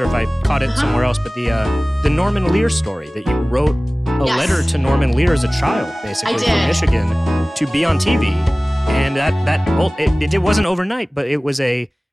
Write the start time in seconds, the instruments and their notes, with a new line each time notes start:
Already playing: harmonica C#5
0.03 fingered electric bass E1, clean electric guitar E3 G#3 B3 D#4 G#4, tine electric piano B3 D#4 F#4 G#4, closed hi-hat
0.25 closed hi-hat
0.44 fingered electric bass G#1, clean electric guitar G#3, harmonica E5, kick, cross-stick, closed hi-hat
0.65 closed hi-hat
0.84 clean electric guitar G#3 B3 D#4 G#4, tine electric piano B3 D#4 F#4 G#4, open hi-hat
1.08 harmonica D#5
1.26 closed hi-hat
1.45 fingered electric bass B1, clean electric guitar B3, closed hi-hat
1.65 fingered electric bass C#2, clean electric guitar F#3 B3 C#4 D#4 A4, tine electric piano C#4 D#4 F#4 A4, closed hi-hat
2.05 fingered electric bass B1, clean electric guitar B3, kick, cross-stick, closed hi-hat
2.26 cross-stick, closed hi-hat
2.45 fingered electric bass D#2, clean electric guitar F#3 B3 D#4 A4, tine electric piano C#4 D#4 F#4 A4, closed hi-hat
2.67 tine electric piano F#4 A4, closed hi-hat
2.71 harmonica C#5
2.86 closed hi-hat
3.06 tine electric piano F#4 A4, closed hi-hat
3.26 fingered electric bass B1, clean electric guitar F#3 B3 D#4 A4, tine electric piano C#4 D#4 F#4 A4, closed hi-hat
3.67 fingered electric bass B1, clean electric guitar B3, kick, cross-stick, closed hi-hat
3.87 closed hi-hat
4.06 clean electric guitar F#3 B3 D#4 A4, tine electric piano C#4 D#4 F#4 A4, closed hi-hat
4.46 fingered electric bass E2, violin section E4 D#5 G#5, clean electric guitar E4, crash
4.67 closed hi-hat
4.86 fingered electric bass C#2, clean electric guitar G#3 B3 C#4 D#4 G#4, tine electric piano B3 D#4 F#4 G#4, closed hi-hat
5.08 closed hi-hat
5.27 fingered electric bass B1, clean electric guitar B3, harmonica E5, kick, cross-stick, closed hi-hat
5.47 harmonica F#5, closed hi-hat
5.66 clean electric guitar G#3 B3 D#4 G#4, tine electric piano B3 D#4 F#4 G#4, closed hi-hat
5.88 closed hi-hat
6.07 harmonica G#5, closed hi-hat
6.27 harmonica D#5, muted clean electric guitar stroke, closed hi-hat
6.46 fingered electric bass E2, clean electric guitar G#3 B3 D#4 E4 G#4, tine electric piano B3 D#4 F#4 G#4, closed hi-hat
6.87 fingered electric bass E2, clean electric guitar E4, harmonica B4, kick, cross-stick, closed hi-hat
7.08 harmonica C#5, closed hi-hat
7.26 clean electric guitar G#3 B3 D#4 G#4, tine electric piano B3 D#4 F#4 G#4, closed hi-hat
7.66 violin section F#4 F#5 A5, harmonica C#5, closed hi-hat
7.87 fingered electric bass F#2, clean electric guitar F#4, harmonica D#5, closed hi-hat
8.06 fingered electric bass D#2, clean electric guitar F#3 C#4 D#4 E4 A4, tine electric piano A3 C#4 E4 G#4, closed hi-hat
8.30 harmonica E5
8.46 fingered electric bass C#2, clean electric guitar C#4, kick, cross-stick, closed hi-hat
8.67 closed hi-hat
8.86 clean electric guitar F#3 C#4 E4 A4, tine electric piano A3 C#4 E4 G#4, closed hi-hat
9.27 fingered electric bass F#2, clean electric guitar F#4, closed hi-hat
9.47 muted clean electric guitar stroke, closed hi-hat
9.66 fingered electric bass E2, clean electric guitar F#3 C#4 E4 A4, tine electric piano A3 C#4 E4 G#4, closed hi-hat
9.88 closed hi-hat
10.06 fingered electric bass D#2, clean electric guitar D#4, kick, cross-stick, closed hi-hat
10.28 closed hi-hat
10.46 fingered electric bass D#2, clean electric guitar F#3 C#4 D#4 E4 A4, tine electric piano A3 C#4 E4 G#4, closed hi-hat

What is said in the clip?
or if I caught it Uh-huh. somewhere else. But the uh, the Norman Lear story that you wrote a Yes. letter to Norman Lear as a child, basically from. Michigan, to be on TV, and that that it, it wasn't overnight, but it was a